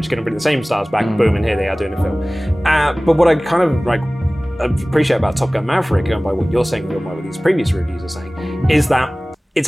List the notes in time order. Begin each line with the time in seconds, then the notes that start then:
Already playing: D#3 F#3 C#4 D#4 F4 A#4 C#6
0.01 F5, closed hi-hat
0.51 closed hi-hat
1.00 F#4 D#5, snare, closed hi-hat
1.26 D#2 G#4 F5, kick
1.49 A#4 F#5, open hi-hat
1.76 F#4 D#5
1.96 C2 G3 C4 D4 D#4 A#4 D6, kick, closed hi-hat
2.02 A#4
2.47 C2, kick, closed hi-hat
2.96 snare, closed hi-hat
3.46 closed hi-hat
3.72 C3, kick
3.95 closed hi-hat
4.21 C2, kick
4.44 closed hi-hat
4.70 C3, kick
4.93 snare, closed hi-hat
5.19 C3, kick
5.42 open hi-hat
5.90 D#2 F#3 C#4 D#4 F4 F5 C#6, kick, closed hi-hat
5.95 A#4
6.40 D#3, kick, closed hi-hat
6.90 snare, closed hi-hat
7.39 closed hi-hat
7.66 D#2, kick
7.88 closed hi-hat
8.37 F3 C#4 D#4 F4 A#4 A#5, closed hi-hat
8.43 F#3
8.64 D#2 F#5, kick
8.87 D#5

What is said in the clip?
just going to bring the same stars back, Mm. boom, and here they are doing a film. Uh, but what I kind of like appreciate about Top Gun Maverick, and by what you're saying, and by what these previous reviews are saying, Mm. is that it's